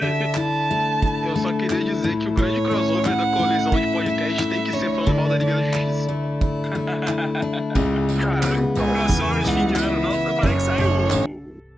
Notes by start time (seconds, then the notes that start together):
Already playing: D3 E5
0.02 D4
0.35 E4 A5, clap
0.71 A3
1.02 E4, kick
1.36 A3
1.70 E4, clap
2.04 A2
2.37 A2 C#5, kick
2.71 C#4
3.05 E4 F#5, clap
3.39 A3
3.72 E4 E5, kick
4.06 A3 E5
4.39 E4, clap
4.73 D3 C#5
5.07 D3 D5, kick
5.41 D4 D5
5.74 E4, clap
6.08 A3
6.41 E4, kick
6.75 A3
7.07 E4, clap
7.42 D4
7.75 C#2 C#3, kick, crash, tambourine
8.09 G#3, tambourine
8.42 B3, clap, tambourine
8.75 C#2 E4 G#5, tambourine
8.96 tambourine
9.08 E2 E3, kick, tambourine
9.44 C#2 B3 F#5, tambourine
9.76 E4, clap, tambourine
9.80 E5
10.10 B3, tambourine
10.43 F#1 F#2 C#5, kick, tambourine
10.65 tambourine
10.78 F#1 A3, tambourine
11.10 A1 C#4, clap, tambourine